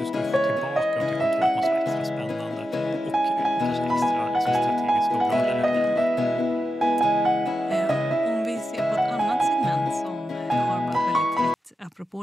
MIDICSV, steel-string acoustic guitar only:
0, 0, Header, 1, 2, 480
1, 0, Start_track
1, 0, Key_signature, 4, "major"
1, 0, Tempo, 432588
1, 146, Time_signature, 4, 2, 24, 8
1, 12805, End_track
2, 0, Start_track
2, 0, Title_t, "Steel-string acoustic guitar"
2, 0, Program_c, 0, 25
2, 0, Note_on_c, 0, 52, 47
2, 0, Note_on_c, 0, 56, 54
2, 0, Note_on_c, 0, 59, 57
2, 0, Note_on_c, 0, 64, 55
2, 131, Note_off_c, 0, 52, 0
2, 137, Note_off_c, 0, 56, 0
2, 140, Note_off_c, 0, 64, 0
2, 141, Note_off_c, 0, 59, 0
2, 143, Note_on_c, 0, 49, 66
2, 145, Note_on_c, 0, 52, 82
2, 150, Note_on_c, 0, 56, 78
2, 151, Note_on_c, 0, 61, 80
2, 156, Note_on_c, 0, 64, 86
2, 622, Note_off_c, 0, 52, 0
2, 624, Note_off_c, 0, 49, 0
2, 626, Note_on_c, 0, 52, 62
2, 627, Note_off_c, 0, 56, 0
2, 628, Note_off_c, 0, 61, 0
2, 631, Note_on_c, 0, 56, 63
2, 641, Note_off_c, 0, 64, 0
2, 641, Note_on_c, 0, 61, 62
2, 646, Note_on_c, 0, 64, 72
2, 1103, Note_off_c, 0, 61, 0
2, 1104, Note_off_c, 0, 52, 0
2, 1107, Note_off_c, 0, 56, 0
2, 1109, Note_on_c, 0, 52, 62
2, 1110, Note_on_c, 0, 49, 65
2, 1111, Note_on_c, 0, 56, 63
2, 1117, Note_on_c, 0, 61, 72
2, 1119, Note_off_c, 0, 64, 0
2, 1124, Note_on_c, 0, 64, 81
2, 1333, Note_off_c, 0, 64, 0
2, 1340, Note_off_c, 0, 61, 0
2, 1346, Note_off_c, 0, 49, 0
2, 1346, Note_off_c, 0, 52, 0
2, 1347, Note_off_c, 0, 56, 0
2, 1347, Note_on_c, 0, 64, 47
2, 1354, Note_on_c, 0, 61, 49
2, 1369, Note_on_c, 0, 56, 39
2, 1825, Note_off_c, 0, 64, 0
2, 1828, Note_off_c, 0, 61, 0
2, 1829, Note_on_c, 0, 64, 54
2, 1840, Note_off_c, 0, 56, 0
2, 1840, Note_on_c, 0, 61, 43
2, 1845, Note_on_c, 0, 56, 41
2, 2058, Note_off_c, 0, 56, 0
2, 2059, Note_off_c, 0, 61, 0
2, 2060, Note_on_c, 0, 49, 73
2, 2062, Note_off_c, 0, 64, 0
2, 2063, Note_on_c, 0, 52, 61
2, 2071, Note_on_c, 0, 56, 73
2, 2072, Note_on_c, 0, 61, 71
2, 2076, Note_on_c, 0, 64, 70
2, 2525, Note_off_c, 0, 52, 0
2, 2528, Note_off_c, 0, 56, 0
2, 2538, Note_off_c, 0, 61, 0
2, 2538, Note_on_c, 0, 52, 70
2, 2541, Note_off_c, 0, 49, 0
2, 2542, Note_off_c, 0, 64, 0
2, 2542, Note_on_c, 0, 56, 72
2, 2552, Note_on_c, 0, 61, 72
2, 2556, Note_on_c, 0, 64, 72
2, 2769, Note_off_c, 0, 64, 0
2, 2779, Note_off_c, 0, 52, 0
2, 2781, Note_off_c, 0, 56, 0
2, 2782, Note_on_c, 0, 64, 54
2, 2783, Note_off_c, 0, 61, 0
2, 2796, Note_on_c, 0, 61, 43
2, 2809, Note_on_c, 0, 56, 41
2, 3016, Note_off_c, 0, 61, 0
2, 3018, Note_on_c, 0, 49, 73
2, 3020, Note_off_c, 0, 56, 0
2, 3021, Note_off_c, 0, 64, 0
2, 3024, Note_on_c, 0, 52, 79
2, 3029, Note_on_c, 0, 61, 82
2, 3033, Note_on_c, 0, 56, 79
2, 3034, Note_on_c, 0, 64, 90
2, 3244, Note_off_c, 0, 64, 0
2, 3250, Note_off_c, 0, 61, 0
2, 3257, Note_on_c, 0, 64, 50
2, 3259, Note_off_c, 0, 49, 0
2, 3260, Note_off_c, 0, 56, 0
2, 3262, Note_off_c, 0, 52, 0
2, 3263, Note_on_c, 0, 61, 50
2, 3273, Note_on_c, 0, 56, 42
2, 3733, Note_off_c, 0, 64, 0
2, 3741, Note_off_c, 0, 61, 0
2, 3746, Note_off_c, 0, 56, 0
2, 3746, Note_on_c, 0, 64, 49
2, 3758, Note_on_c, 0, 61, 45
2, 3763, Note_on_c, 0, 56, 50
2, 3979, Note_off_c, 0, 56, 0
2, 3983, Note_off_c, 0, 64, 0
2, 3987, Note_on_c, 0, 40, 67
2, 3989, Note_off_c, 0, 61, 0
2, 3991, Note_on_c, 0, 47, 63
2, 3992, Note_on_c, 0, 56, 71
2, 4000, Note_on_c, 0, 59, 77
2, 4001, Note_on_c, 0, 52, 61
2, 4005, Note_on_c, 0, 64, 81
2, 4450, Note_off_c, 0, 52, 0
2, 4454, Note_on_c, 0, 52, 57
2, 4459, Note_off_c, 0, 59, 0
2, 4463, Note_off_c, 0, 40, 0
2, 4465, Note_off_c, 0, 47, 0
2, 4465, Note_off_c, 0, 56, 0
2, 4469, Note_on_c, 0, 56, 60
2, 4472, Note_on_c, 0, 59, 61
2, 4473, Note_off_c, 0, 64, 0
2, 4478, Note_on_c, 0, 64, 66
2, 4945, Note_off_c, 0, 59, 0
2, 4946, Note_on_c, 0, 40, 59
2, 4949, Note_off_c, 0, 56, 0
2, 4951, Note_off_c, 0, 52, 0
2, 4951, Note_on_c, 0, 47, 67
2, 4953, Note_on_c, 0, 56, 75
2, 4955, Note_on_c, 0, 52, 67
2, 4957, Note_off_c, 0, 64, 0
2, 4957, Note_on_c, 0, 59, 74
2, 4961, Note_on_c, 0, 64, 66
2, 5171, Note_off_c, 0, 64, 0
2, 5182, Note_off_c, 0, 40, 0
2, 5184, Note_off_c, 0, 59, 0
2, 5185, Note_off_c, 0, 47, 0
2, 5185, Note_on_c, 0, 64, 48
2, 5186, Note_off_c, 0, 56, 0
2, 5187, Note_off_c, 0, 52, 0
2, 5197, Note_on_c, 0, 59, 44
2, 5200, Note_on_c, 0, 56, 42
2, 5210, Note_on_c, 0, 52, 37
2, 5648, Note_off_c, 0, 59, 0
2, 5651, Note_off_c, 0, 64, 0
2, 5656, Note_on_c, 0, 64, 51
2, 5661, Note_on_c, 0, 59, 45
2, 5663, Note_off_c, 0, 56, 0
2, 5664, Note_off_c, 0, 52, 0
2, 5667, Note_on_c, 0, 56, 47
2, 5669, Note_on_c, 0, 52, 44
2, 5886, Note_off_c, 0, 52, 0
2, 5891, Note_off_c, 0, 56, 0
2, 5892, Note_off_c, 0, 59, 0
2, 5894, Note_off_c, 0, 64, 0
2, 5896, Note_on_c, 0, 40, 67
2, 5899, Note_on_c, 0, 47, 71
2, 5900, Note_on_c, 0, 52, 73
2, 5905, Note_on_c, 0, 56, 67
2, 5906, Note_on_c, 0, 59, 82
2, 5908, Note_on_c, 0, 64, 75
2, 6354, Note_off_c, 0, 52, 0
2, 6358, Note_on_c, 0, 52, 55
2, 6363, Note_off_c, 0, 59, 0
2, 6368, Note_off_c, 0, 56, 0
2, 6372, Note_on_c, 0, 56, 67
2, 6377, Note_off_c, 0, 40, 0
2, 6377, Note_on_c, 0, 59, 63
2, 6378, Note_off_c, 0, 47, 0
2, 6381, Note_off_c, 0, 64, 0
2, 6386, Note_on_c, 0, 64, 62
2, 6594, Note_off_c, 0, 64, 0
2, 6608, Note_off_c, 0, 52, 0
2, 6608, Note_on_c, 0, 64, 49
2, 6609, Note_off_c, 0, 59, 0
2, 6610, Note_off_c, 0, 56, 0
2, 6622, Note_on_c, 0, 59, 44
2, 6623, Note_on_c, 0, 56, 46
2, 6629, Note_on_c, 0, 52, 39
2, 6836, Note_off_c, 0, 52, 0
2, 6838, Note_off_c, 0, 59, 0
2, 6845, Note_off_c, 0, 56, 0
2, 6846, Note_off_c, 0, 64, 0
2, 6846, Note_on_c, 0, 40, 62
2, 6847, Note_on_c, 0, 47, 68
2, 6850, Note_on_c, 0, 52, 68
2, 6852, Note_on_c, 0, 59, 80
2, 6858, Note_on_c, 0, 56, 79
2, 6859, Note_on_c, 0, 64, 75
2, 7068, Note_off_c, 0, 64, 0
2, 7074, Note_off_c, 0, 59, 0
2, 7081, Note_on_c, 0, 64, 48
2, 7084, Note_off_c, 0, 56, 0
2, 7087, Note_on_c, 0, 59, 46
2, 7091, Note_off_c, 0, 40, 0
2, 7092, Note_off_c, 0, 47, 0
2, 7093, Note_off_c, 0, 52, 0
2, 7097, Note_on_c, 0, 56, 45
2, 7105, Note_on_c, 0, 52, 44
2, 7553, Note_off_c, 0, 64, 0
2, 7554, Note_off_c, 0, 59, 0
2, 7557, Note_on_c, 0, 64, 57
2, 7564, Note_off_c, 0, 56, 0
2, 7567, Note_off_c, 0, 52, 0
2, 7567, Note_on_c, 0, 59, 48
2, 7569, Note_on_c, 0, 56, 43
2, 7571, Note_on_c, 0, 52, 47
2, 7781, Note_off_c, 0, 56, 0
2, 7784, Note_off_c, 0, 52, 0
2, 7794, Note_on_c, 0, 49, 64
2, 7795, Note_on_c, 0, 56, 82
2, 7797, Note_off_c, 0, 64, 0
2, 7797, Note_on_c, 0, 52, 65
2, 7798, Note_off_c, 0, 59, 0
2, 7802, Note_on_c, 0, 61, 71
2, 7810, Note_on_c, 0, 64, 77
2, 8267, Note_off_c, 0, 52, 0
2, 8271, Note_off_c, 0, 61, 0
2, 8272, Note_on_c, 0, 52, 62
2, 8273, Note_off_c, 0, 56, 0
2, 8277, Note_on_c, 0, 56, 62
2, 8285, Note_on_c, 0, 61, 66
2, 8286, Note_off_c, 0, 49, 0
2, 8286, Note_off_c, 0, 64, 0
2, 8290, Note_on_c, 0, 64, 69
2, 8749, Note_off_c, 0, 56, 0
2, 8750, Note_off_c, 0, 61, 0
2, 8753, Note_off_c, 0, 52, 0
2, 8753, Note_on_c, 0, 49, 69
2, 8754, Note_on_c, 0, 56, 69
2, 8758, Note_on_c, 0, 52, 74
2, 8763, Note_on_c, 0, 61, 71
2, 8765, Note_off_c, 0, 64, 0
2, 8770, Note_on_c, 0, 64, 82
2, 8984, Note_off_c, 0, 64, 0
2, 8996, Note_off_c, 0, 61, 0
2, 8997, Note_on_c, 0, 64, 48
2, 9005, Note_off_c, 0, 49, 0
2, 9006, Note_off_c, 0, 56, 0
2, 9008, Note_off_c, 0, 52, 0
2, 9010, Note_on_c, 0, 61, 43
2, 9020, Note_on_c, 0, 56, 41
2, 9486, Note_off_c, 0, 61, 0
2, 9491, Note_off_c, 0, 64, 0
2, 9495, Note_on_c, 0, 64, 52
2, 9499, Note_on_c, 0, 61, 46
2, 9502, Note_off_c, 0, 56, 0
2, 9506, Note_on_c, 0, 56, 41
2, 9726, Note_off_c, 0, 56, 0
2, 9728, Note_off_c, 0, 64, 0
2, 9730, Note_on_c, 0, 49, 71
2, 9731, Note_off_c, 0, 61, 0
2, 9737, Note_on_c, 0, 52, 68
2, 9739, Note_on_c, 0, 56, 78
2, 9741, Note_on_c, 0, 64, 80
2, 9744, Note_on_c, 0, 61, 66
2, 10205, Note_off_c, 0, 52, 0
2, 10207, Note_off_c, 0, 61, 0
2, 10210, Note_off_c, 0, 56, 0
2, 10210, Note_on_c, 0, 52, 56
2, 10214, Note_off_c, 0, 49, 0
2, 10215, Note_on_c, 0, 56, 61
2, 10220, Note_on_c, 0, 61, 62
2, 10221, Note_off_c, 0, 64, 0
2, 10225, Note_on_c, 0, 64, 63
2, 10439, Note_off_c, 0, 64, 0
2, 10452, Note_on_c, 0, 64, 44
2, 10454, Note_off_c, 0, 52, 0
2, 10457, Note_off_c, 0, 56, 0
2, 10457, Note_off_c, 0, 61, 0
2, 10470, Note_on_c, 0, 56, 37
2, 10470, Note_on_c, 0, 61, 42
2, 10682, Note_off_c, 0, 56, 0
2, 10683, Note_on_c, 0, 49, 76
2, 10689, Note_off_c, 0, 61, 0
2, 10691, Note_off_c, 0, 64, 0
2, 10694, Note_on_c, 0, 52, 69
2, 10695, Note_on_c, 0, 56, 65
2, 10702, Note_on_c, 0, 61, 72
2, 10704, Note_on_c, 0, 64, 68
2, 10923, Note_off_c, 0, 64, 0
2, 10931, Note_off_c, 0, 49, 0
2, 10936, Note_off_c, 0, 61, 0
2, 10937, Note_off_c, 0, 52, 0
2, 10937, Note_off_c, 0, 56, 0
2, 10937, Note_on_c, 0, 64, 55
2, 10949, Note_on_c, 0, 61, 44
2, 10957, Note_on_c, 0, 56, 42
2, 11414, Note_off_c, 0, 64, 0
2, 11417, Note_off_c, 0, 61, 0
2, 11419, Note_on_c, 0, 64, 60
2, 11430, Note_on_c, 0, 61, 51
2, 11435, Note_off_c, 0, 56, 0
2, 11439, Note_on_c, 0, 56, 47
2, 11656, Note_off_c, 0, 56, 0
2, 11659, Note_on_c, 0, 40, 69
2, 11660, Note_off_c, 0, 64, 0
2, 11661, Note_on_c, 0, 52, 69
2, 11663, Note_off_c, 0, 61, 0
2, 11664, Note_on_c, 0, 47, 64
2, 11667, Note_on_c, 0, 59, 82
2, 11669, Note_on_c, 0, 56, 74
2, 11673, Note_on_c, 0, 64, 68
2, 12130, Note_off_c, 0, 52, 0
2, 12135, Note_on_c, 0, 52, 65
2, 12137, Note_off_c, 0, 59, 0
2, 12138, Note_off_c, 0, 56, 0
2, 12140, Note_off_c, 0, 40, 0
2, 12143, Note_off_c, 0, 47, 0
2, 12143, Note_on_c, 0, 56, 61
2, 12151, Note_on_c, 0, 59, 67
2, 12157, Note_off_c, 0, 64, 0
2, 12161, Note_on_c, 0, 64, 67
2, 12622, Note_off_c, 0, 59, 0
2, 12626, Note_off_c, 0, 52, 0
2, 12626, Note_on_c, 0, 40, 64
2, 12627, Note_on_c, 0, 47, 64
2, 12630, Note_on_c, 0, 52, 67
2, 12631, Note_off_c, 0, 56, 0
2, 12631, Note_off_c, 0, 64, 0
2, 12635, Note_on_c, 0, 56, 63
2, 12635, Note_on_c, 0, 59, 72
2, 12636, Note_on_c, 0, 64, 74
2, 12805, Note_off_c, 0, 40, 0
2, 12805, Note_off_c, 0, 47, 0
2, 12805, Note_off_c, 0, 52, 0
2, 12805, Note_off_c, 0, 56, 0
2, 12805, Note_off_c, 0, 59, 0
2, 12805, Note_off_c, 0, 64, 0
2, 12805, End_track
0, 0, End_of_file